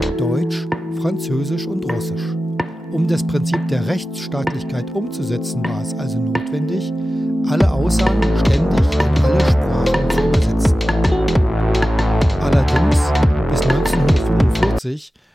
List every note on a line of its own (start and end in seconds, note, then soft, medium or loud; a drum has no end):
0.00 7.59 E3 medium
0.00 0.10 G3 medium
0.00 1.31 E4 medium
0.00 7.61 F#4 medium
0.00 7.61 A4 medium
0.00 closed hi-hat medium
0.27 14.79 A3 medium
0.48 14.79 C4 medium
0.72 cross-stick medium
1.89 cross-stick soft
2.60 cross-stick medium
3.54 cross-stick soft
4.47 cross-stick medium
5.65 cross-stick soft
6.35 cross-stick medium
7.60 8.55 A1 loud
7.60 14.79 E3 medium
7.60 kick loud
7.94 14.79 A4 medium
7.98 14.79 F#4 medium
7.98 closed hi-hat medium
8.06 cross-stick loud
8.22 cross-stick medium
8.22 closed hi-hat soft
8.45 kick loud
8.45 closed hi-hat medium
8.53 8.79 F#1 medium
8.53 closed hi-hat soft
8.77 9.65 D2 loud
8.77 kick loud
8.92 closed hi-hat medium
9.00 cross-stick loud
9.16 kick medium
9.16 closed hi-hat soft
9.24 9.49 C5 medium
9.40 cross-stick soft
9.40 closed hi-hat medium
9.48 kick loud
9.63 10.41 E1 loud
9.86 10.16 C5 medium
9.86 closed hi-hat medium
9.94 cross-stick loud
10.10 cross-stick medium
10.10 closed hi-hat soft
10.18 10.43 A4 medium
10.18 cross-stick medium
10.34 kick loud
10.34 closed hi-hat medium
10.41 11.27 A1 medium
10.41 closed hi-hat soft
10.65 kick loud
10.81 closed hi-hat medium
10.89 cross-stick loud
11.04 kick medium
11.04 cross-stick medium
11.04 closed hi-hat soft
11.12 11.79 F#4 medium
11.27 11.35 E1 medium
11.27 closed hi-hat medium
11.35 12.31 A1 loud
11.35 kick loud
11.75 closed hi-hat medium
11.82 cross-stick loud
11.99 cross-stick medium
11.99 closed hi-hat soft
12.21 kick loud
12.21 closed hi-hat medium
12.29 12.54 F#1 medium
12.29 closed hi-hat soft
12.53 13.40 D2 loud
12.53 kick loud
12.68 closed hi-hat medium
12.76 cross-stick loud
12.92 kick medium
12.92 closed hi-hat soft
13.15 cross-stick soft
13.15 closed hi-hat medium
13.23 kick loud
13.38 14.16 E1 loud
13.62 closed hi-hat medium
13.70 cross-stick loud
13.86 cross-stick medium
13.86 closed hi-hat soft
13.93 cross-stick medium
14.09 kick loud
14.09 closed hi-hat medium
14.16 14.79 A1 medium
14.16 closed hi-hat soft
14.40 kick loud
14.55 closed hi-hat medium
14.63 cross-stick loud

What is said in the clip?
Deutsch, Französisch und Russisch. Um das Prinzip der Rechtsstaatlichkeit umzusetzen, war es also notwendig, alle Aussagen ständig in alle Sprachen zu übersetzen. Allerdings bis 1945